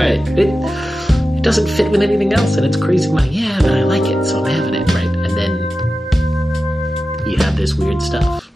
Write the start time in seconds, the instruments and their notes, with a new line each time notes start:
Already playing: fingered electric bass D2, tonewheel organ D#4, grand piano D#4 G4 C5
0.25 tonewheel organ C4, closed hi-hat
0.64 tonewheel organ E4, closed hi-hat
0.69 tonewheel organ F4
1.09 fingered electric bass D#2, tonewheel organ C4, kick, closed hi-hat
1.51 tonewheel organ D#4, closed hi-hat
1.93 tonewheel organ C4, closed hi-hat
2.36 fingered electric bass G#2, tonewheel organ D#3 C4, snare, closed hi-hat
2.77 closed hi-hat
3.19 kick, closed hi-hat
3.60 fingered electric bass G2, tonewheel organ G3 C4, grand piano D#4 G4 C5, kick, closed hi-hat
3.64 tonewheel organ D#4 G4
4.01 tonewheel organ A4, closed hi-hat
4.07 tonewheel organ A#4
4.45 tonewheel organ C5, closed hi-hat
4.85 fingered electric bass F2, tonewheel organ B4, snare, closed hi-hat
4.89 tonewheel organ C5
5.29 closed hi-hat
5.70 closed hi-hat
6.12 fingered electric bass D#2, kick, closed hi-hat
6.54 closed hi-hat
6.96 closed hi-hat
7.37 fingered electric bass D2, snare, closed hi-hat
7.80 tonewheel organ F4, closed hi-hat
8.21 kick, closed hi-hat